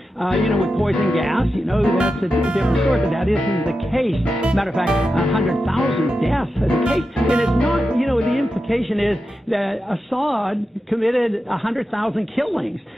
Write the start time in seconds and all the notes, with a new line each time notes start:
0.31 G1 G2 D3 B3 F4 A4
0.48 B3 F4
0.61 A3 B3 F4
0.78 F1, muted clean electric guitar stroke
0.92 G2 D3 B3 F4 B4
1.22 A3 B3 F4, muted fingered electric bass stroke, muted clean electric guitar stroke
1.40 A#1 B3 F4, muted clean electric guitar stroke
1.53 B3 F4, muted fingered electric bass stroke, muted clean electric guitar stroke
1.70 B1 G2 D3, muted clean electric guitar stroke
1.83 A3 B3 F4 B4
2.00 G1 F4, muted clean electric guitar stroke
2.14 muted fingered electric bass stroke, muted clean electric guitar stroke
2.31 D2 A3 B3 F4 A4
2.44 G2 D3 F4, muted clean electric guitar stroke
2.61 B1 A3 B3 F4, muted clean electric guitar stroke
2.74 C2 C3 G3 D#4 A4 C#5
2.86 E4 A#4 D5
2.92 D4 E4
3.05 A#3 D4 E4
3.22 D2, muted clean electric guitar stroke
3.35 C3 G3 E4 A#4 E5
3.65 A#3 D4 E4, muted clean electric guitar stroke, muted fingered electric bass stroke
3.83 G1 D4 E4, muted clean electric guitar stroke
3.96 D4 E4, muted clean electric guitar stroke, muted fingered electric bass stroke
4.13 A#1 C3 G3, muted clean electric guitar stroke
4.25 A#3 D4 E4 A#4 E5
4.43 C2 E4, muted clean electric guitar stroke
4.56 muted clean electric guitar stroke
4.72 A#3 D4 E4, muted clean electric guitar stroke
4.86 A#1 C3 G3 E4 G4 A#4 D5
5.03 F1 A#3 D4 E4, muted clean electric guitar stroke
5.16 G1 G2 D3 B3 F4 A4
5.35 B3 F4
5.48 A3 B3 F4
5.64 F1, muted clean electric guitar stroke
5.77 G2 D3 B3 F4 B4
6.08 A3 B3 F4, muted clean electric guitar stroke, muted fingered electric bass stroke
6.25 A#1 B3 F4, muted clean electric guitar stroke
6.39 B3 F4, muted clean electric guitar stroke, muted fingered electric bass stroke
6.55 B1 G2 D3, muted clean electric guitar stroke
6.69 A3 B3 F4 B4
6.86 G1 F4, muted clean electric guitar stroke
6.99 muted clean electric guitar stroke, muted fingered electric bass stroke
7.16 D2 A3 B3 F4 A4
7.29 G2 D3 F4, muted clean electric guitar stroke
7.46 B1 A3 B3 F4, muted clean electric guitar stroke
7.60 C2 C3 G3 E4 A#4 D5
7.77 D4 E4
7.90 A#3 D4 E4
8.07 D2, muted clean electric guitar stroke
8.20 C3 G3 D#4 A4 D#5
8.32 E4 A#4 E5
8.50 A#3 D4 E4, muted clean electric guitar stroke, muted fingered electric bass stroke
8.68 G1 D4 E4, muted clean electric guitar stroke
8.81 D4 E4, muted clean electric guitar stroke, muted fingered electric bass stroke
8.98 A#1 C3 G3, muted clean electric guitar stroke
9.11 A#3 D4 E4 A#4 E5
9.28 C2 G4, muted clean electric guitar stroke
9.42 muted clean electric guitar stroke
9.59 A#3 D4 E4 A#4 D5, muted fingered electric bass stroke
9.72 A#1 C3 G3 G4, muted clean electric guitar stroke
9.90 A#3 D4 E4, muted clean electric guitar stroke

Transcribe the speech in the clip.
uh, you know, with poison gas, you know, that's a different story, but that isn't the case. Matter of fact, 100,000 deaths are the case. And it's not, you know, the implication is that Assad committed 100,000 killings.